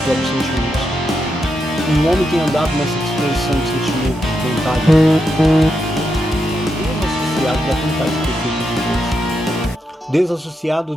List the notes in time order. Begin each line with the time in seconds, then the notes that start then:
0.04 E1 C3 G3 C4 C5, crash
0.22 C3 G3 C4
0.40 E1 C3 G3 C4, snare, crash
0.57 E1 C3 G3 C4, kick
0.74 F1 F2 C3 F3 F5, kick, crash
0.78 F4
0.92 F1 F2 C3 F3
1.09 F1 F2 C3 F3, snare, crash
1.26 E2 F2 C3 F3
1.43 D#2 D#3 A#3 D#4, kick, open hi-hat
1.47 D#5
1.60 D#2, open hi-hat
1.78 D#2 D4 D5, snare, open hi-hat
1.94 D#2 D#3 A#3 D#4, kick, open hi-hat
2.12 D#2 D#4 D#5, kick, open hi-hat
2.31 G4 G5, open hi-hat
2.48 A1, snare, open hi-hat
2.65 A#1 A#2 F3 A#3 F4 F5, kick, crash
2.83 A#1 F4 F5
3.00 A#1, open hi-hat
3.18 A#1 A#2 F3 A#3, snare, open hi-hat
3.35 A#1, kick, open hi-hat
3.52 A#1, kick, open hi-hat
3.70 A#1, open hi-hat
3.87 A#1, snare, open hi-hat
4.05 A#1, kick, open hi-hat
4.22 G#1 G#2 D#3 G#3 D#4 D#5, kick, open hi-hat
4.40 G#1, open hi-hat
4.57 G#1 D4 D5, snare, open hi-hat
4.75 G#1 G#2 D#3 G#3, kick, open hi-hat
4.90 G#1 D#4 D#5, kick, open hi-hat
5.08 G4 G5, open hi-hat
5.27 G#1, snare, open hi-hat
5.43 G#1 F4 F5, kick, open hi-hat
5.60 G#1 G#2 D#3 G#3 F4 F5, kick, open hi-hat
5.79 G#1, open hi-hat
5.97 G#1, snare, open hi-hat
6.14 G#1 G#2 D#3 G#3, kick, open hi-hat
6.32 G#1, kick, open hi-hat
6.49 G#1, open hi-hat
6.67 G#1, snare, open hi-hat
6.84 G#1, kick, open hi-hat
7.02 D#2 D#3 A#3 D#4 A4 A5, kick, crash
7.19 D#2, open hi-hat
7.37 D#2 G4 G5, snare, open hi-hat
7.54 D#2 D#3 A#3 D#4, kick, open hi-hat
7.71 D#2 D#4 D#5, kick, open hi-hat
7.89 open hi-hat
8.07 D#2 E4 E5, snare, open hi-hat
8.24 A#1 A#2 F3 A#3, kick, crash
8.43 A#1 F4 F5
8.59 A#1, open hi-hat
8.76 A#1 A#2 F3 A#3 F4 F5, snare, open hi-hat
8.94 A#1 A#4 A#5, kick, open hi-hat
9.11 A#1, kick, open hi-hat
9.29 A#1, open hi-hat
9.46 A#1, snare, open hi-hat
9.64 A#1, kick, open hi-hat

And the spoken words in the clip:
próprios sentimentos. E o homem tem andado nessa disposição de sentimento, de vontade, de interesse, de valores que está desassociado da vontade perfeita de Deus. Desassociado